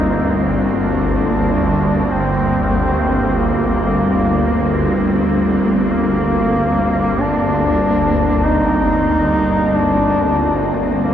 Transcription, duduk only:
Already playing: D#4
0.82 D4
2.12 C4
3.39 A#3
5.88 A#3
7.20 D4
8.45 D#4
9.74 D4
11.01 A#3

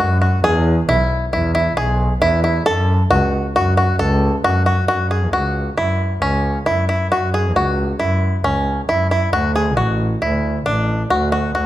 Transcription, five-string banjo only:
0.00 F#4
0.22 F#4
0.44 G#4
0.89 E4
1.33 E4
1.55 E4
1.77 G#4
2.22 E4
2.44 E4
2.66 A4
3.11 F#4
3.56 F#4
3.77 F#4
3.99 A4
4.44 F#4
4.66 F#4
4.88 F#4
5.11 G#4
5.33 F#4
5.78 E4
6.22 C#4
6.66 E4
6.89 E4
7.12 F#4
7.34 G#4
7.56 F#4
7.99 E4
8.44 C#4
8.89 E4
9.11 E4
9.33 F#4
9.56 G#4
9.77 F#4
10.22 E4
10.66 D4
11.10 F#4
11.32 F#4
11.55 F#4

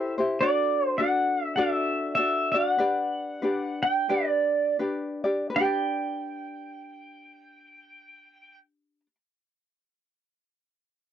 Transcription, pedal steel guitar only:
Already playing: E5
0.41 D5
0.87 C5
0.98 F#5
1.45 E5
1.56 F5
1.73 E5
2.15 E5
2.52 F5
2.70 F#5
3.83 G5
4.10 D5
5.56 G5

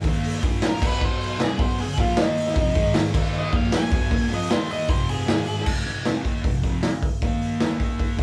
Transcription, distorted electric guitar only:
0.05 D#3 A#3 D#4
0.42 A#2 F3 A#3
0.80 B2 F#3 B3
1.38 C3 G3 C4
1.58 B2 F#3 B3
1.78 muted distorted electric guitar stroke
1.97 A#2 F3 A#3
2.17 D#3 A#3 D#4
2.55 F2 C3 F3
2.74 G#2 D#3 G#3
3.13 D#3 A#3 D#4
3.53 A#2 F3 A#3
3.91 B2 F#3 B3
4.10 A#2 F3 A#3
4.29 F3 C4 F4
4.50 D#3 A#3 D#4
4.88 F2 C3 F3
5.27 G#2 D#3 G#3
5.67 F2 C3
5.86 F2 C3
6.05 F2 C3 F3
6.25 D#3 A#3 D#4
6.45 F2 C3
6.63 F2 C3 F3
7.22 D#3 A#3 D#4
7.79 D#3 A#3 D#4
8.18 C3 G3

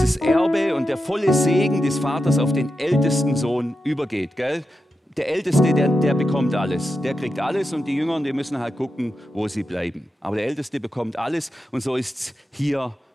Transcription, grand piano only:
0.21 D#4
0.27 E4
1.27 D3 A3 C#4 F#4
2.26 D3 A3 C#4
2.91 D3 A3 C#4
5.53 D3 F#3 A3
5.57 B3 F#4

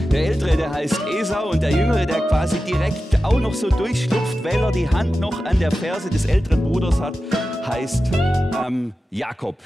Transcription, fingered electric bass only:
0.11 C#2
0.73 muted fingered electric bass stroke
1.32 muted fingered electric bass stroke
1.53 D#2
1.72 C#2
2.33 D#2
2.51 muted fingered electric bass stroke
2.73 C#2
3.13 G#1
3.31 B1
3.71 muted fingered electric bass stroke
3.93 B2
4.52 B1
4.92 E2
5.32 muted fingered electric bass stroke
5.53 F2
6.12 G#1
6.52 A1
7.14 muted fingered electric bass stroke
7.73 muted fingered electric bass stroke
7.94 B1
8.13 F#1

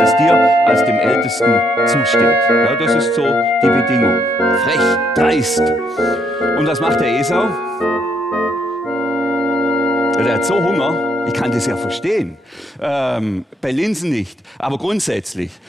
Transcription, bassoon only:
0.30 A2
0.67 A2
1.04 A2
1.40 A#2
1.77 A#2
2.13 A#2
2.49 A#2
2.87 A#2
3.25 A#2
3.63 F#2
4.01 F#2
4.39 F#2
4.78 F#2
5.16 D#2
5.56 D#2
5.98 F2
6.40 F2
6.85 F2
7.32 F2
7.80 F2
8.32 F2
8.85 A#2

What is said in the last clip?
das dir als dem Ältesten zusteht. Ja, das ist so die Bedingung. Frech, dreist. Und was macht der Esau? Ja, der hat so Hunger, ich kann das ja verstehen. Ähm, bei Linsen nicht, aber grundsätzlich.